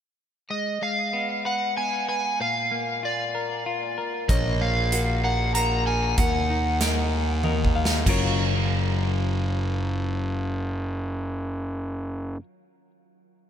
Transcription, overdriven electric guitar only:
0.51 0.83 D#5 soft
0.83 1.42 F5 medium
1.46 1.75 F#5 soft
1.77 2.08 G#5 medium
2.09 2.41 G#5 medium
2.41 3.06 F5 medium
3.05 3.63 D5 soft
4.30 4.62 D#5 medium
4.61 5.20 F5 medium
5.24 5.54 F#5 medium
5.55 5.86 A#5 medium
5.87 6.18 G#5 medium
6.19 7.40 F#5 medium

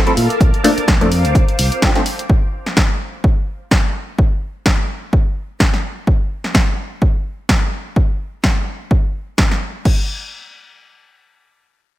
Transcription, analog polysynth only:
0.06 0.12 F3 medium
0.06 0.12 A3 medium
0.06 0.12 C4 medium
0.06 0.12 E4 medium
0.06 0.12 A4 medium
0.64 0.71 F3 medium
0.64 0.71 A3 medium
0.64 0.71 A#3 medium
0.64 0.71 D4 medium
0.64 0.71 A4 medium
1.01 1.06 F3 medium
1.01 1.06 A3 medium
1.01 1.07 A#3 medium
1.01 1.07 D4 medium
1.01 1.07 A4 medium
1.82 1.89 F3 medium
1.82 1.89 A3 medium
1.82 1.89 C4 medium
1.82 1.89 D4 medium
1.82 1.90 A4 loud
1.95 2.01 F3 medium
1.95 2.01 A3 medium
1.95 2.01 C4 medium
1.95 2.01 D4 medium
1.95 2.01 A4 medium

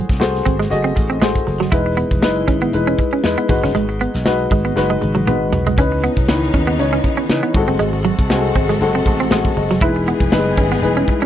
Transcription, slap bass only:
0.09 0.18 C2 medium
0.21 0.40 C2 medium
0.47 0.66 G#1 medium
0.72 0.91 F#1 medium
0.97 1.16 A1 medium
1.22 1.41 A1 medium
1.47 1.67 F#1 medium
1.72 2.02 E1 loud
2.11 2.23 E1 medium
2.23 2.43 F#1 medium
2.48 2.68 G#1 medium
2.74 2.93 E1 medium
3.25 3.35 E2 medium
3.49 3.60 G#1 loud
3.64 3.76 F#1 medium
3.76 4.05 G#1 loud
4.15 4.23 B1 medium
4.26 4.45 B1 medium
4.51 4.70 G#1 medium
4.77 4.96 F#1 medium
5.03 5.22 G#1 medium
5.27 5.53 G#1 medium
5.53 5.78 B1 medium
5.78 6.07 C#2 medium
6.17 6.26 B1 medium
6.29 6.48 C#2 medium
6.54 6.79 D#2 medium
6.79 6.98 C#2 loud
7.29 7.40 C#3 loud
7.54 7.65 G#1 loud
7.68 7.77 F#1 medium
7.80 8.10 G#1 medium
8.19 8.28 C2 medium
8.31 8.50 C2 medium
8.56 8.75 G#1 medium
8.81 9.00 F#1 medium
9.06 9.25 A1 medium
9.31 9.51 A1 medium
9.57 9.76 F#1 medium
9.81 10.12 E1 loud
10.21 10.30 E1 medium
10.32 10.52 F#1 medium
10.58 10.77 G#1 medium
10.82 11.02 E1 medium

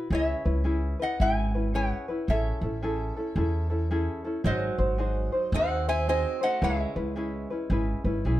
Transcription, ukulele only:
0.00 0.11 E4 soft
0.00 0.12 F#4 medium
0.00 0.11 B4 medium
0.11 0.45 C#4 medium
0.11 0.44 E4 medium
0.11 0.45 G#4 medium
0.11 0.44 B4 medium
0.45 0.63 C#4 soft
0.45 0.64 E4 soft
0.45 0.65 B4 medium
0.64 0.99 C#4 medium
0.64 0.99 E4 medium
0.64 0.99 G#4 medium
0.64 0.98 B4 medium
0.99 1.19 C#4 soft
0.99 1.20 E4 soft
0.99 1.19 B4 medium
1.20 1.54 C#4 medium
1.20 1.54 E4 medium
1.20 1.54 G#4 medium
1.20 1.53 B4 medium
1.55 1.73 C#4 soft
1.55 1.74 E4 soft
1.55 1.74 B4 medium
1.74 2.08 C#4 medium
1.74 2.08 E4 medium
1.74 2.08 G#4 medium
1.74 2.07 B4 medium
2.08 2.29 C#4 soft
2.08 2.29 E4 medium
2.08 2.28 B4 medium
2.29 2.63 C#4 medium
2.29 2.63 E4 medium
2.29 2.62 G#4 medium
2.29 2.61 A4 medium
2.63 2.81 C#4 soft
2.63 2.82 E4 soft
2.63 2.82 A4 medium
2.83 3.16 C#4 medium
2.83 3.16 E4 medium
2.83 3.16 G#4 medium
2.83 3.15 A4 medium
3.17 3.36 C#4 soft
3.17 3.36 E4 medium
3.17 3.36 A4 medium
3.36 3.70 C#4 medium
3.36 3.69 E4 medium
3.36 3.70 G#4 medium
3.36 3.69 A4 medium
3.70 3.90 C#4 medium
3.70 3.90 E4 medium
3.70 3.90 A4 medium
3.91 4.25 C#4 medium
3.91 4.24 E4 medium
3.91 4.24 G#4 medium
3.91 4.23 A4 medium
4.24 4.44 C#4 medium
4.24 4.45 E4 medium
4.24 4.45 A4 medium
4.44 4.78 D#4 medium
4.44 4.78 F#4 medium
4.44 4.78 G#4 medium
4.44 4.77 C5 medium
4.79 4.98 D#4 soft
4.79 4.98 F#4 soft
4.79 4.98 C5 medium
4.98 5.33 D#4 medium
4.98 5.33 F#4 medium
4.98 5.32 G#4 medium
4.98 5.31 C5 medium
5.32 5.53 D#4 soft
5.32 5.53 F#4 soft
5.32 5.53 C5 medium
5.53 5.88 D#4 medium
5.53 5.88 F#4 medium
5.53 5.87 G#4 medium
5.53 5.86 C5 medium
5.88 6.07 D#4 soft
5.88 6.07 F#4 soft
5.88 6.08 C5 medium
6.07 6.42 D#4 medium
6.07 6.41 F#4 medium
6.07 6.41 G#4 medium
6.07 6.40 C5 medium
6.41 6.61 D#4 soft
6.41 6.62 F#4 medium
6.41 6.61 C5 medium
6.61 6.96 C#4 medium
6.61 6.96 E4 medium
6.61 6.96 G#4 medium
6.61 6.95 B4 medium
6.96 7.15 C#4 soft
6.96 7.16 E4 soft
6.96 7.16 B4 medium
7.16 7.50 C#4 medium
7.16 7.50 E4 medium
7.16 7.50 G#4 medium
7.16 7.49 B4 medium
7.50 7.70 C#4 soft
7.50 7.70 E4 soft
7.50 7.70 B4 medium
7.70 8.05 C#4 medium
7.70 8.05 E4 medium
7.70 8.04 G#4 medium
7.70 8.04 B4 medium
8.05 8.25 C#4 soft
8.05 8.25 E4 medium
8.05 8.25 B4 medium
8.26 8.39 C#4 medium
8.26 8.39 E4 medium
8.26 8.39 G#4 medium
8.26 8.39 B4 medium

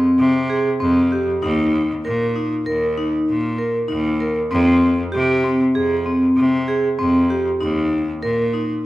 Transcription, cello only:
0.19 0.67 C3 medium
0.81 1.29 F2 medium
1.42 1.90 D#2 loud
2.05 2.53 A#2 medium
2.66 3.14 D#2 medium
3.28 3.76 A#2 medium
3.89 4.38 D#2 medium
4.52 5.00 F2 loud
5.14 5.62 C3 loud
5.75 6.24 F2 medium
6.37 6.85 C3 medium
6.99 7.48 F2 medium
7.62 8.10 D#2 medium
8.23 8.72 A#2 medium

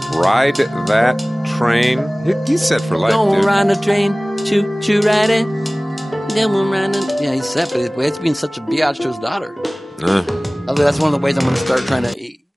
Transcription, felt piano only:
1.02 1.94 C5 medium
1.97 2.31 D#5 medium
2.29 2.60 C5 medium
2.61 2.95 C5 medium
2.93 3.27 C#5 medium
3.25 3.59 D#5 loud
3.57 3.87 F5 medium
3.89 4.81 G5 loud
6.12 7.05 A4 loud
7.08 7.42 D5 loud
7.40 7.73 B4 loud
7.72 8.05 C5 loud
8.04 8.70 A4 loud
8.67 8.75 E4 medium
8.99 9.92 F4 medium
9.56 9.64 B4 medium
9.63 10.30 A4 medium
10.27 11.59 G#4 medium
11.55 12.14 A#4 loud

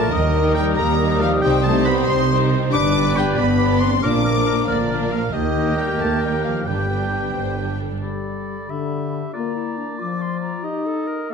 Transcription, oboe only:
0.00 0.11 A5 medium
0.12 0.54 D#5 medium
0.54 0.76 G5 medium
0.76 1.22 A#5 medium
1.21 1.41 F5 medium
1.42 1.52 G5 medium
1.63 1.84 A5 medium
1.85 1.95 B5 medium
2.08 2.18 C6 medium
2.73 3.18 D6 medium
3.17 3.38 G5 medium
3.39 3.80 B5 medium
3.80 3.90 C6 medium
4.03 4.67 D6 medium
4.69 5.14 D5 medium
5.13 5.35 F5 medium
5.33 5.78 D#5 medium
5.78 5.88 G5 medium
6.01 6.22 A5 medium
6.22 6.44 G5 medium
6.43 6.68 F5 soft
6.67 7.79 G5 soft
8.02 8.71 D5 soft
8.70 9.33 E5 soft
9.34 10.65 D5 soft
10.64 11.32 D#5 soft
11.31 11.34 F5 soft

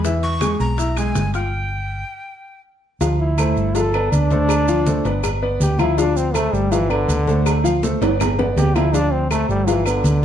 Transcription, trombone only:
3.20 3.77 E4 medium
3.75 4.11 A4 medium
4.12 5.20 D4 loud
5.61 5.81 G4 medium
5.79 5.99 E4 medium
5.98 6.18 D4 medium
6.17 6.36 C4 medium
6.35 6.55 A3 loud
6.54 6.73 G3 medium
6.71 6.91 E3 loud
6.90 7.62 D3 loud
8.57 8.77 G4 medium
8.75 8.95 E4 medium
8.93 9.14 D4 loud
9.12 9.30 C4 medium
9.31 9.48 A3 loud
9.49 9.69 G3 medium
9.68 9.87 E3 medium
9.86 10.25 D3 medium

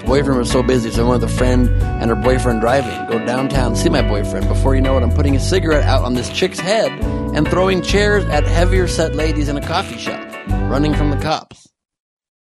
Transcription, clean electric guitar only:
0.50 0.66 A3 medium
0.50 0.67 D4 medium
0.50 0.67 F#4 medium
0.50 0.67 C#5 medium
1.37 1.54 A3 medium
1.37 1.54 D4 medium
1.37 1.54 F#4 medium
1.37 1.54 C#5 loud
2.24 2.41 A3 medium
2.24 2.41 D4 medium
2.24 2.41 F#4 loud
2.24 2.41 C#5 medium
3.11 3.28 A3 medium
3.11 3.28 D4 medium
3.11 3.28 F#4 medium
3.11 3.28 C#5 loud
3.37 3.46 A3 medium
3.37 3.46 D4 medium
3.37 3.46 F#4 medium
3.37 3.46 C#5 medium
3.98 4.14 D4 medium
3.98 4.15 F#4 medium
3.98 4.15 B4 medium
3.98 4.15 D5 medium
4.84 5.01 D4 medium
4.84 5.01 F#4 medium
4.84 5.01 B4 loud
4.84 5.01 D5 loud
5.72 5.88 D4 medium
5.72 5.88 F#4 loud
5.72 5.88 B4 medium
5.72 5.89 D5 loud
6.58 6.75 D4 medium
6.58 6.75 F#4 medium
6.58 6.75 B4 loud
6.58 6.75 D5 loud
6.85 6.94 D4 medium
6.85 6.94 F#4 medium
6.85 6.94 B4 medium
6.85 6.93 D5 medium
7.45 7.62 A3 medium
7.45 7.62 D4 loud
7.45 7.62 F#4 medium
7.45 7.62 C#5 medium
8.32 8.49 A3 loud
8.32 8.49 D4 medium
8.32 8.49 F#4 medium
8.32 8.49 C#5 loud
9.19 9.36 A3 medium
9.19 9.36 D4 medium
9.19 9.36 F#4 loud
9.19 9.36 C#5 medium
10.06 10.23 A3 medium
10.06 10.23 D4 medium
10.06 10.23 F#4 loud
10.06 10.23 C#5 loud
10.33 10.42 A3 medium
10.33 10.41 D4 medium
10.33 10.41 F#4 medium
10.33 10.41 C#5 medium
10.93 11.09 B3 medium
10.93 11.10 D4 medium
10.93 11.10 F#4 medium
10.93 11.10 B4 medium

